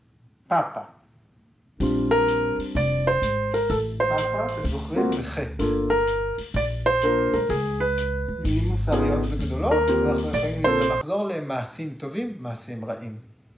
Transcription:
1.80 upright bass A#1, grand piano G3 C4 D4 F4, kick, open hi-hat
2.11 grand piano A#4
2.28 closed hi-hat
2.58 muted upright bass stroke, open hi-hat
2.75 upright bass F1, grand piano D5, kick, open hi-hat
3.07 grand piano C5
3.22 upright bass G#1, closed hi-hat
3.54 grand piano A#4, open hi-hat
3.70 upright bass A1, grand piano A4, kick, open hi-hat
4.00 grand piano C5
4.18 closed hi-hat
4.48 open hi-hat
4.64 upright bass D2, kick, open hi-hat
4.96 grand piano A#3 C4 F4 F#4
5.12 closed hi-hat
5.59 upright bass G1, grand piano A#3 D4 F4 A4, kick, open hi-hat
5.90 grand piano A#4
6.07 closed hi-hat
6.38 muted upright bass stroke, open hi-hat
6.54 upright bass A#1, grand piano D5, kick, open hi-hat
6.86 grand piano C5
7.02 grand piano A#3 D4 F4 A#4, closed hi-hat
7.33 upright bass A#1, grand piano A#4, open hi-hat
7.49 upright bass C#2, grand piano G#4, kick, open hi-hat
7.80 grand piano B4
7.98 closed hi-hat
8.28 upright bass D2
8.45 upright bass G#1, kick, open hi-hat
8.92 grand piano B3 D#4 F4 G#4, closed hi-hat
9.23 open hi-hat
9.39 upright bass D#2, kick, open hi-hat
9.71 grand piano A#4
9.87 grand piano A#3 C4 F4 G4, closed hi-hat
10.18 open hi-hat
10.34 upright bass A#1, grand piano D5, kick, open hi-hat
10.64 grand piano A#3 C4 F4 A4 C5
10.81 closed hi-hat

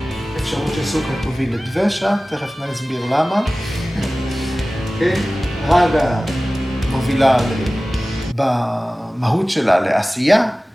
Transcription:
Already playing: lead electric guitar E4 A4
0.09 fretless electric bass A1, overdriven electric guitar A2 E3 A3, open hi-hat
0.38 kick, open hi-hat
0.56 lead electric guitar D4 G4
0.66 fretless electric bass G1, overdriven electric guitar G2 D3 G3, snare, open hi-hat
0.94 fretless electric bass A1, overdriven electric guitar A2 E3 A3, lead electric guitar E4 G4, open hi-hat
1.23 kick, crash
1.52 lead electric guitar G5
2.36 lead electric guitar D5
2.66 lead electric guitar C5
2.91 lead electric guitar C5
3.47 fretless electric bass A1, overdriven electric guitar A2 E3 A3, kick, crash
3.74 fretless electric bass A1, overdriven electric guitar A2 E3, ride
4.01 fretless electric bass C2, overdriven electric guitar C3 G3 C4, snare, ride
4.31 ride
4.58 fretless electric bass A1, overdriven electric guitar A2 E3 A3, kick, ride
4.87 ride
5.14 fretless electric bass G1, overdriven electric guitar G2 D3 G3, snare, ride
5.42 fretless electric bass A1, overdriven electric guitar A2 E3 A3, kick, ride
5.71 fretless electric bass A1, overdriven electric guitar A2 E3 A3, kick, ride
5.98 fretless electric bass A1, overdriven electric guitar A2 E3, ride
6.27 fretless electric bass C2, overdriven electric guitar C3 G3 C4, snare, ride
6.55 ride
6.82 fretless electric bass A1, overdriven electric guitar A2 E3 A3, kick, ride
7.11 ride
7.38 fretless electric bass G1, overdriven electric guitar G2 D3 G3, snare, ride
7.66 fretless electric bass A1, overdriven electric guitar A2 E3 A3, kick, ride
7.92 fretless electric bass A1, overdriven electric guitar A2 E3 A3, kick, crash
8.21 fretless electric bass A1, overdriven electric guitar A2 E3, ride

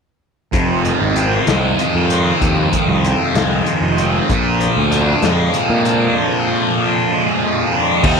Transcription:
0.53 picked electric bass F1, distorted electric guitar F2, tanpura C3, kick, closed hi-hat
0.85 distorted electric guitar D#3, closed hi-hat
1.02 picked electric bass G#1
1.15 tanpura F3, distorted electric guitar C4, closed hi-hat
1.47 picked electric bass C2, distorted electric guitar G#3, snare, closed hi-hat
1.79 distorted electric guitar D#3, tanpura F3, closed hi-hat
1.95 picked electric bass F2
2.10 distorted electric guitar C4, closed hi-hat
2.40 picked electric bass D#2, tanpura F2, distorted electric guitar F2, kick, closed hi-hat
2.73 distorted electric guitar D#3, kick, closed hi-hat
2.88 picked electric bass C2
3.02 tanpura C3, distorted electric guitar C4, closed hi-hat
3.34 picked electric bass C2, distorted electric guitar G#3, snare, closed hi-hat
3.65 distorted electric guitar D#3, tanpura F3, closed hi-hat
3.82 picked electric bass F1
3.98 distorted electric guitar C4, closed hi-hat
4.27 picked electric bass A#1, distorted electric guitar A#2, tanpura F3, kick, closed hi-hat
4.59 distorted electric guitar F3, closed hi-hat
4.76 picked electric bass D2
4.89 tanpura F2, distorted electric guitar D4, closed hi-hat
5.22 picked electric bass F2, distorted electric guitar G#3, snare, closed hi-hat
5.50 tanpura C3, distorted electric guitar F3, closed hi-hat
5.69 picked electric bass A#2
5.85 distorted electric guitar D4, closed hi-hat
6.12 tanpura F3
6.17 distorted electric guitar A#2
6.48 distorted electric guitar F3
6.75 tanpura F3
6.79 distorted electric guitar D4
7.10 distorted electric guitar G#3
7.36 tanpura F2
7.41 distorted electric guitar F3
7.73 distorted electric guitar D4
8.02 picked electric bass D#2, tanpura C3, distorted electric guitar D#3 A#3 D#4, kick, crash

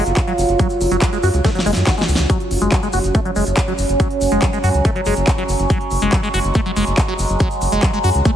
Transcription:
Already playing: synth drone F#3 F4
0.06 analog synth bass F#1, closed hi-hat, shaker
0.17 kick, clap, closed hi-hat, shaker
0.27 acid bass F#3, closed hi-hat
0.38 analog synth bass F#1, open hi-hat, shaker
0.48 analog synth bass F#1, closed hi-hat, shaker
0.59 acid bass F#3, kick, closed hi-hat, shaker
0.70 closed hi-hat, shaker
0.81 analog synth bass F#1, open hi-hat, shaker
0.91 analog synth bass F#1, acid bass F#3, closed hi-hat, shaker
1.02 acid bass F#3, kick, clap, closed hi-hat, shaker
1.13 acid bass G#3, closed hi-hat, shaker
1.23 analog synth bass F#2, acid bass F#4, open hi-hat, shaker
1.34 analog synth bass C#2, closed hi-hat, shaker
1.44 acid bass A3, kick, snare, closed hi-hat, shaker
1.55 acid bass F#3, snare, closed hi-hat, shaker
1.66 analog synth bass F#1, acid bass G#3, open hi-hat, shaker
1.73 analog synth bass F#2, snare, closed hi-hat, shaker
1.87 acid bass F#4, kick, snare, clap, closed hi-hat, shaker
1.98 acid bass G#3, snare, closed hi-hat, shaker
2.08 analog synth bass C#2, open hi-hat, shaker
2.15 analog synth bass C#2, snare, closed hi-hat, shaker
2.30 acid bass F#3, synth drone F#3 C#4, kick, closed hi-hat, shaker
2.40 closed hi-hat
2.51 analog synth bass F#1, open hi-hat, shaker
2.62 analog synth bass F#1, acid bass G#3, closed hi-hat, shaker
2.72 acid bass F#3, kick, clap, closed hi-hat, shaker
2.83 acid bass G#3, closed hi-hat, shaker
2.93 analog synth bass F#1, acid bass F#4, open hi-hat, shaker
3.04 analog synth bass F#1, closed hi-hat, shaker
3.15 acid bass A3, kick, closed hi-hat, shaker
3.25 acid bass F#3, closed hi-hat
3.36 analog synth bass F#1, acid bass G#3, open hi-hat, shaker
3.47 analog synth bass F#1, closed hi-hat, shaker
3.57 kick, clap, closed hi-hat, shaker
3.68 acid bass F#3, closed hi-hat
3.78 analog synth bass F#1, open hi-hat, shaker
3.89 analog synth bass F#1, closed hi-hat, shaker
4.00 acid bass F#3, kick, closed hi-hat, shaker
4.10 closed hi-hat
4.21 analog synth bass F#1, open hi-hat, shaker
4.32 analog synth bass F#1, acid bass G#3, closed hi-hat, shaker
4.42 acid bass F#3, kick, clap, closed hi-hat, shaker
4.53 acid bass G#3, closed hi-hat, shaker
4.64 analog synth bass F#2, acid bass F#4, open hi-hat, shaker
4.74 analog synth bass C#2, closed hi-hat, shaker
4.85 acid bass A3, kick, closed hi-hat, shaker
4.96 acid bass F#3, closed hi-hat
5.06 analog synth bass F#1, acid bass G#3, open hi-hat, shaker
5.17 analog synth bass F#1, closed hi-hat, shaker
5.28 kick, clap, closed hi-hat, shaker
5.38 acid bass F#3, closed hi-hat
5.49 analog synth bass F#1, open hi-hat, shaker
5.59 analog synth bass F#1, closed hi-hat, shaker
5.70 acid bass F#3, synth drone G#3, kick, closed hi-hat, shaker
5.81 closed hi-hat
5.91 analog synth bass F#1, open hi-hat, shaker
6.01 analog synth bass F#1, acid bass G#3, closed hi-hat, shaker
6.13 acid bass F#3, kick, clap, closed hi-hat, shaker
6.23 acid bass G#3, closed hi-hat, shaker
6.34 analog synth bass F#1, acid bass F#4, open hi-hat, shaker
6.44 analog synth bass F#1, closed hi-hat, shaker
6.54 acid bass A3, kick, closed hi-hat, shaker
6.66 acid bass F#3, closed hi-hat
6.76 analog synth bass F#1, acid bass G#3, open hi-hat, shaker
6.87 analog synth bass F#1, closed hi-hat, shaker
6.98 kick, clap, closed hi-hat, shaker
7.08 acid bass F#3, closed hi-hat
7.19 analog synth bass F#1, open hi-hat, shaker
7.29 analog synth bass F#1, closed hi-hat, shaker
7.39 acid bass F#3, kick, closed hi-hat, shaker
7.51 closed hi-hat, shaker
7.62 analog synth bass F#1, open hi-hat, shaker
7.72 analog synth bass F#1, acid bass G#3, closed hi-hat, shaker
7.83 acid bass F#3, kick, clap, closed hi-hat, shaker
7.93 acid bass G#3, closed hi-hat, shaker
8.04 analog synth bass F#2, acid bass F#4, open hi-hat, shaker
8.15 analog synth bass C#2, closed hi-hat, shaker
8.25 acid bass A3, kick, closed hi-hat, shaker

